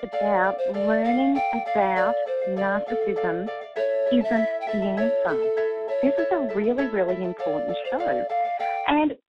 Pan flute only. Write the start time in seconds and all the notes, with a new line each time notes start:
0.13 D5
0.58 C5
0.74 D5
1.04 F5
1.35 G5
1.66 F5
1.97 D5
2.28 C5
2.57 D5
2.88 A4
3.78 C#5
4.24 E5
4.61 G5
4.69 E5
4.99 C#5
5.29 A4
5.89 C#5
7.41 D5
7.85 C5
8.00 D5
8.29 F5
8.59 G5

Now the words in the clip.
about learning about narcissism isn't the answer this is a really, really important show. And